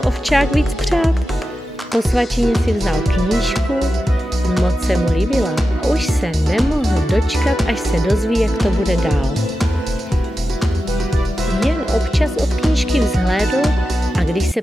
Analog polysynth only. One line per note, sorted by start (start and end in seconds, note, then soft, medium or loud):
2.81 3.05 G4 medium
2.81 3.06 B4 medium
3.06 3.30 B4 medium
3.06 3.32 D5 loud
3.32 4.03 C5 medium
3.32 4.09 E5 loud
4.08 5.55 B4 medium
4.08 5.54 D#5 loud
6.84 7.08 D4 medium
6.84 7.09 F#4 medium
7.09 7.33 F#4 medium
7.09 7.35 A4 loud
7.35 8.07 G4 medium
7.35 8.12 B4 loud
8.10 9.58 E4 medium
8.10 9.57 A4 loud
10.88 11.11 G4 medium
10.88 11.12 B4 medium
11.13 11.25 B4 medium
11.13 11.24 D5 loud
11.38 12.10 C5 medium
11.38 12.10 E5 loud
12.89 13.13 B4 medium
12.89 13.14 D#5 medium
13.14 13.38 D#5 medium
13.14 13.39 F#5 loud
13.39 14.11 F#5 medium
13.39 14.11 A5 loud